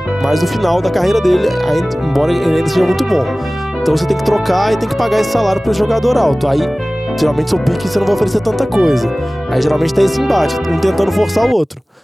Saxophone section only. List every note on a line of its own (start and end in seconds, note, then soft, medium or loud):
0.06 0.98 D4 medium
0.06 0.98 E4 medium
0.06 0.80 B4 loud
1.03 1.49 B4 medium
1.03 1.30 D5 loud
1.33 1.50 C5 loud
1.51 1.81 B4 loud
1.82 1.98 A4 medium
1.99 3.39 B3 medium
1.99 3.39 E4 medium
1.99 3.42 G4 loud
3.43 3.71 G4 loud
3.75 3.91 B4 medium
3.92 4.83 E4 medium
3.92 4.88 A4 loud
4.88 5.16 E4 medium
4.88 5.15 G4 medium
4.88 5.16 C#5 loud
5.16 5.78 E4 medium
5.16 5.78 G4 medium
5.16 5.61 C#5 loud
5.66 5.83 B4 loud
5.83 6.75 F#4 medium
5.83 6.75 A4 medium
5.83 6.28 C5 loud
6.60 6.77 D5 loud
6.78 7.71 F#4 medium
6.78 7.24 A4 medium
6.78 7.26 C5 loud
7.25 7.56 A4 loud
7.54 7.72 B4 loud
7.73 8.67 D4 medium
7.73 8.67 F#4 medium
7.73 8.48 B4 loud
8.71 9.63 F4 medium
8.71 9.63 G4 medium
8.71 8.99 D5 loud
9.03 9.20 C5 loud
9.20 9.50 B4 loud
9.51 9.67 A4 loud
9.68 11.07 B3 medium
9.68 11.07 E4 medium
9.68 11.12 G4 loud
11.12 11.40 G#4 medium
11.41 11.52 G#4 loud